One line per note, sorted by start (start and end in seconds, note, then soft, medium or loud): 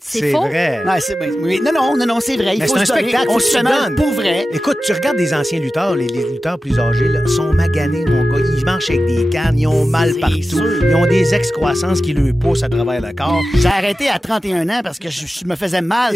0.47 0.71 A#4 medium
0.75 1.04 G#4 medium
1.02 1.31 C5 medium
1.26 1.47 D4 soft
1.26 1.58 A#4 medium
1.54 1.75 F4 soft
1.54 2.07 G#4 medium
1.82 2.24 G#4 medium
2.08 2.33 A#4 medium
2.36 2.56 F4 soft
2.36 2.48 A#4 medium
2.63 3.05 G#4 medium
2.63 3.14 G#4 medium
3.17 3.38 F4 soft
3.17 3.73 A#4 medium
3.44 3.86 G#4 medium
3.72 4.00 G#4 medium
3.98 4.19 D4 medium
3.98 4.23 C5 medium
4.24 4.47 F4 soft
4.24 4.50 A#4 medium
4.53 4.95 G#4 soft
4.53 4.80 G#4 medium
4.79 5.34 C5 medium
5.07 5.28 F4 soft
5.32 5.77 G#4 medium
5.32 6.42 A#4 medium
5.89 6.10 F4 medium
6.17 6.59 G#4 medium
6.70 7.33 A#1 medium
6.70 7.26 G#4 medium
6.99 7.20 G4 medium
7.24 7.68 F4 medium
7.24 7.52 G4 medium
7.51 7.94 F2 medium
7.51 7.92 G#4 medium
7.80 8.01 D4 soft
7.92 8.07 A#4 medium
8.06 8.69 A#1 medium
8.06 8.29 F4 medium
8.06 8.60 G#4 medium
8.35 8.78 G4 medium
8.61 8.86 G#4 medium
8.87 9.31 F2 medium
8.87 9.11 F4 medium
8.87 9.26 A#4 medium
9.17 9.38 F4 medium
9.44 10.06 A#1 medium
9.71 9.92 G4 medium
9.99 10.41 F4 medium
10.26 10.67 F2 medium
10.53 10.74 D4 medium
10.53 10.80 G#4 medium
10.80 11.43 A#1 medium
10.80 11.01 F4 medium
10.80 11.06 C5 medium
11.08 11.50 G4 soft
11.08 11.65 A#4 medium
11.62 12.03 F2 medium
11.62 11.84 F4 medium
11.62 12.04 G4 medium
11.89 12.11 F4 soft
12.16 12.79 A#1 medium
12.44 12.65 G4 medium
12.72 13.14 F4 medium
12.99 13.40 F2 medium
13.27 13.47 D4 medium
13.54 13.71 A#1 medium
13.54 13.71 F4 medium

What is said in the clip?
C'est faux. vrai. Ouais, c'est bien. Oui, Non, non, non, non, c'est vrai. Il Mais faut c'est un se donner. spectacle. On faut se donnes. pour vrai. Écoute, tu regardes des anciens lutteurs, les, les lutteurs plus âgés, là, sont maganés, mon gars. Ils marchent avec des cannes, ils ont mal C'est partout. sûr. Ils ont des excroissances qui le poussent à travers le corps. J'ai arrêté à 31 ans parce que je, je me faisais mal.